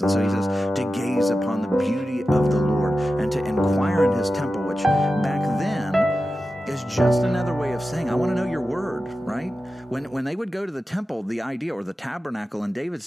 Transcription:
X:1
M:9/8
L:1/16
Q:3/8=55
K:G
V:1 name="Upright piano"
z16 z2 | z2 B4 g6 e6 | d16- d2 |]
V:2 name="Upright piano" clef=bass
G,,6 [DB]3 [CB]3 D,,6 | G,,6 D,12 | B,,,6 B,,12 |]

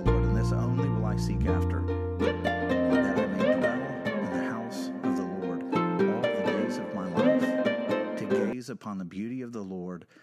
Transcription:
X:1
M:4/4
L:1/8
Q:"Swing" 1/4=84
K:Bb
V:1 name="Ukulele"
[FB]6 (3[Bd] [df] [ce] | (3[Bd] [Ac] [ce] [Bd] [Ac]4 z | (3[FA] [GB] [Bd] [Ac]2 (3[ce] [ce] [Bd] [Ac] [GB] |]
V:2 name="Ukulele"
[DFB]2 [DFB]2 [DFB] [DFB] [DFAB] [DFB] | [CFGB]2 [CFG]2 [CFG] [CF] [CFG] [CFB] | [EFAc]2 [EFAc]2 [EFAc] [EFc] [EFAc] [EFc] |]
V:3 name="Steel-string acoustic guitar"
F,6 (3B, D C | (3B, A, C B, G,4 z | (3F, G, B, A,2 (3C C B, A, G, |]
V:4 name="Upright bass" clef=bass
B,,,4 F,,4 | E,,4 B,,,4 | F,,4 z4 |]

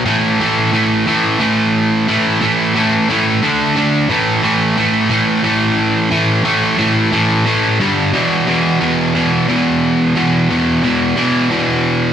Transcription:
X:1
M:6/8
L:1/8
Q:3/8=59
K:Alyd
V:1 name="Distorted electric guitar" clef=bass
[A,,E,A,] [A,,E,A,] [A,,E,A,] [A,,E,A,] [A,,E,A,]2 | [A,,E,A,] [A,,E,A,] [A,,E,A,] [A,,E,A,] [=D,A,=D] [D,A,D] | [A,,E,A,] [A,,E,A,] [A,,E,A,] [A,,E,A,] [A,,E,A,]2 | [A,,E,A,] [A,,E,A,] [A,,E,A,] [A,,E,A,] [A,,E,A,] [=G,,=D,=G,] |
[E,,B,,E,] [E,,B,,E,] [E,,B,,E,] [E,,B,,E,] [E,,B,,E,]2 | [E,,B,,E,] [E,,B,,E,] [E,,B,,E,] [E,,B,,E,] [E,,B,,E,]2 |]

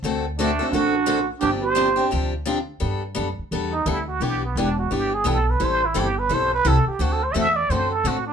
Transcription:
X:1
M:4/4
L:1/16
Q:"Swing" 1/4=172
K:Gmix
V:1 name="Muted trumpet"
z4 D4 ^F6 z2 | G2 c6 z8 | [K:G] z8 z2 _E2 =E2 F2 | G2 B,2 D2 F2 G2 _A2 =A2 B2 |
c2 E2 G2 B2 c2 B2 A2 G2 | (3F2 A2 c2 e2 d2 c2 A2 F2 D2 |]
V:2 name="Clarinet"
z4 A,4 D6 z2 | D2 G6 z8 | [K:G] z16 | z16 |
z16 | z16 |]
V:3 name="Steel-string acoustic guitar"
[D,A,C^FA]2 z2 [D,A,CFA] z [CFA]2 [D,A,CFA]2 z2 [D,A,CFA] z3 | [C,F,CDG]2 z2 [C,F,CDG] z [CDG]2 [C,F,CDG]2 z2 [C,F,CDG] z3 | [K:G] [G,B,DA]2 z2 [G,B,DA] z3 [G,B,DA]2 z2 [G,B,DA] z3 | [E,B,DG]2 z2 [E,B,DG] z3 [E,B,DG]2 z2 [E,B,DG] z3 |
[E,G,CEA]2 z2 [E,G,CEA] z3 [E,G,CEA]2 z2 [E,G,CEA] z3 | [D,A,CFA]2 z2 [D,A,CFA] z3 [D,A,CFA]2 z2 [D,A,CFA] z3 |]
V:4 name="Upright bass" clef=bass
D,,8 A,,,8 | G,,,8 D,,8 | [K:G] G,,4 F,,2 z2 E,,4 D,,4 | B,,,4 E,,,4 G,,,4 B,,,4 |
A,,,4 G,,,4 B,,,4 C,,2 z2 | D,,4 E,,4 F,,4 A,,4 |]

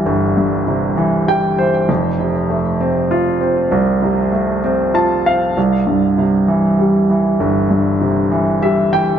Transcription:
X:1
M:6/8
L:1/8
Q:3/8=65
K:C
V:1 name="Grand piano" clef=bass
[G,,,E,G,] G,, C, E, [G,g] [E,c] | [F,,,F,,] C, A, C F C | C,, C, A, C [Fa] [Cf] | C,, G,, C, E, G, E, |
G,,, G,, C, E, [G,e] [E,g] |]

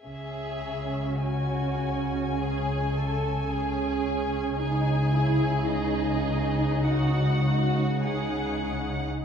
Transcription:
X:1
M:4/4
L:1/8
Q:1/4=52
K:C#m
V:1 name="Violin section"
e2 g6 | g2 d2 f2 f2 |]
V:2 name="Violin section"
G2 F2 G A G2 | G4 F F G2 |]
V:3 name="Viola section"
C6 C2 | D E D4 D2 |]
V:4 name="Cello section" clef=bass
C,8 | C,8 |]
V:5 name="Double bass section" clef=bass
C,,8 | C,,8 |]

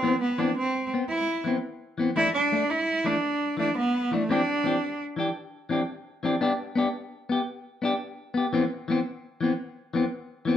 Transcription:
X:1
M:12/8
L:1/8
Q:3/8=113
K:G
V:1 name="Cello"
C B, D C2 z E2 z4 | E D2 E2 D3 D B,2 A, | D4 z8 | z12 |
z12 |]
V:2 name="Clean electric guitar"
[E,B,C] z [E,B,C] z2 [B,C] z2 [E,B,C] z2 [E,B,C] | [E,A,D] z [A,D] z2 [E,A,D] z2 [E,A,D] z2 [E,A,D] | [E,CDG] z [E,CDG] z2 [E,DG] z2 [E,CDG] z2 [E,CDG] | [B,DG] z [B,DG] z2 [B,G] z2 [B,DG] z2 [B,G] |
[E,B,C] z [E,B,C] z2 [E,B,C] z2 [E,B,C] z2 [E,B,C] |]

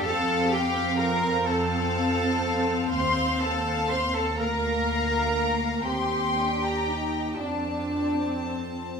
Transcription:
X:1
M:6/8
L:1/16
Q:3/8=41
K:Fmix
V:1 name="Violin section"
a2 g2 b2 a6 | c'2 a2 c' a b6 | g6 d4 c2 |]
V:2 name="Violin section"
f6 f6 | f6 f6 | c'3 b3 a6 |]
V:3 name="Cello section"
A2 G2 B2 A6 | c2 A2 c A B6 | G6 D4 C2 |]
V:4 name="Viola section"
C12- | C6 B,6 | C2 D2 E2 C6 |]
V:5 name="Double bass section" clef=bass
F,,12 | E,,6 D,,6 | E,,6 F,,6 |]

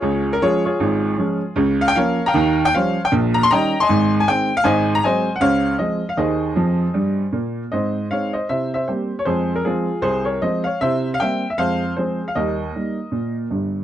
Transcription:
X:1
M:4/4
L:1/16
Q:"Swing" 1/4=156
K:Db
V:1 name="Upright piano"
[FAd]3 B [FAd]2 [FAd]8- [FAd]2 | [K:Ab] z2 f g [Bdf]3 [fgb]4 g [cdf]3 g | z2 b c' [egb]3 [eac']4 a g3 f | [cea]3 b [cea]3 _g [cdf]4 e3 f |
[Ace]12 z4 | [ce]4 [df]2 [ce]2 [c=e]2 [ce]2 [Gc]3 d | [Ac]3 B [FA]4 [Ac]2 [Bd]2 [ce]2 [df]2 | [c=e]3 f [eg]3 e [cf]4 [Ac]3 f |
[Be]12 z4 |]
V:2 name="Upright piano" clef=bass
[D,,D,]4 [F,A,D]4 [A,,,A,,]4 [F,A,D]4 | [K:Ab] [D,,D,]4 [F,B,D]4 [E,,E,]4 [F,G,D]4 | [B,,,B,,]4 [E,G,D]4 [A,,,A,,]4 [E,A,C]4 | [A,,,A,,]4 [_G,A,C]4 [D,,D,]4 [F,A,C]4 |
[E,,E,]4 [F,,F,]4 [G,,G,]4 [B,,B,]4 | [A,,C]4 [A,CE]4 [C,=E]4 [G,B,C]4 | [F,,A,]4 [F,A,C]4 C,,4 [F,A,C]4 | [C,=E]4 [G,B,C]4 [F,,A,]4 [F,A,C]4 |
[E,,G,]4 [G,B,E]4 B,,4 [G,,,G,,]4 |]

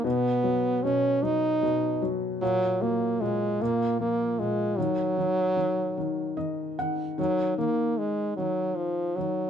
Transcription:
X:1
M:6/8
L:1/8
Q:3/8=51
K:Cblyd
V:1 name="French horn" clef=bass
=B,2 D ^D2 z | G, B, A, B, B, A, | G,4 z2 | G, B, A, G, F, G, |]
V:2 name="Felt piano" clef=bass
=B,, ^F, B,, F, B,, F, | B,, G, B,, B,, F, B,, | E, E, E, E, [E,e] [E,g] | E, E,2 E,2 E, |]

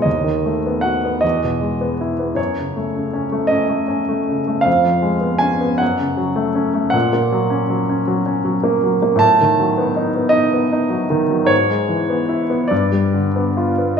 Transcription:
X:1
M:6/8
L:1/16
Q:3/8=52
K:F#dor
V:1 name="Grand piano"
d4 f2 d6 | c6 d6 | ^e4 g2 f2 z4 | [K:F#mix] f12 |
=a6 d6 | c6 =d6 |]
V:2 name="Grand piano"
D,, D, A, B, F B, E,, B,, G, B, E B, | F,, C, A, C, C A, C A, C A, C, A, | ^E,, ^E, G, B, C B, F,, C, F, A, C A, | [K:F#mix] A,, A, F, C F, C F, C F, A, F, A, |
=A,, D, F, B, D B, D B, D F, D, F, | G,, G, E, B, E B, =G,, =G, =D, B, =F B, |]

